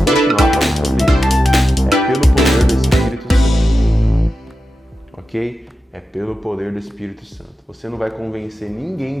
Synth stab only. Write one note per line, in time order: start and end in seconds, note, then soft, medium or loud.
0.07 0.14 D4 loud
0.07 0.14 E4 medium
0.07 0.14 A4 medium
0.07 0.14 B4 loud
0.15 0.30 D4 medium
0.15 0.30 E4 medium
0.15 0.30 A4 medium
0.15 0.30 B4 loud
0.38 0.59 D4 medium
0.38 0.59 E4 medium
0.38 0.59 A4 medium
0.38 0.59 B4 loud
1.08 1.28 D4 medium
1.08 1.28 E4 medium
1.08 1.28 G4 medium
1.08 1.28 C5 loud
1.92 2.35 D4 medium
1.92 2.35 E4 medium
1.92 2.35 G4 medium
1.92 2.35 B4 loud
2.38 2.90 D4 medium
2.38 2.90 E4 medium
2.38 2.90 G4 medium
2.38 2.90 A4 loud
2.92 3.08 C4 medium
2.92 3.08 E4 medium
2.92 3.08 G4 medium
2.92 3.08 B4 loud
3.30 7.97 C4 medium
3.30 7.97 E4 medium
3.30 7.97 G4 medium
3.30 7.97 B4 medium